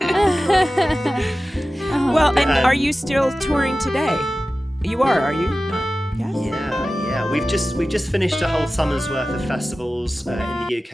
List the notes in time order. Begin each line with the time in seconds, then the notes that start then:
Already playing: D2 E3 A3 D4 F4 G4 C5
0.14 E4
0.22 F2
0.26 D4
0.46 C4
0.55 G2
0.59 B3
0.88 A2
1.21 F2
1.54 E2 E3 A3 D4 G4 C5
1.78 G4
1.86 A1
1.91 F4
2.07 F3 B3 E4 F#4 A4 D5
2.18 C2
2.24 G4
2.42 A4
2.51 D2
2.55 B4
2.84 E2
3.02 D3 G3 C4 F4 B4
3.16 C2
3.21 E4
3.40 G4
3.49 D2 D3 G3 C4 F4 B4
3.54 A4
3.82 E2
3.87 G4
4.08 A4
4.15 D2
4.27 C2
4.37 A1
4.48 C2
4.81 E2
4.87 E4
5.02 D3 G3 C4 F4 B4, muted upright bass stroke
5.06 G4
5.13 D2
5.18 A4
5.46 F2
5.52 G4
5.72 A4
5.79 G2
6.12 A2
6.33 E3 A3 D4 G4 C5
6.45 F2
6.52 D2 A4
6.66 C2
6.72 C5
6.77 D2 G3 C4 F4 B4 E5
6.85 D5
7.10 A1
7.17 C5
7.30 F3 B3 E4 A4 D5
7.35 D5
7.42 B1
7.74 C2 E3 A3 D4 G4 C5
8.08 G1
8.32 D#4
8.41 A1
8.45 E4
8.67 A3
8.74 B1
8.80 C4
8.98 D4
9.07 C2
9.28 D3 G3 C4 F4 B4
9.39 D2
9.73 E2
10.05 C#2
10.16 C2
10.26 A1 G3 C4 F4 B4 E5
10.37 D2 F4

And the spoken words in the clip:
great. well, But, and are um, you still touring today? You are, are you not? Yes. Yeah, yeah. We've just we've just finished a whole summer's worth of festivals uh, in the UK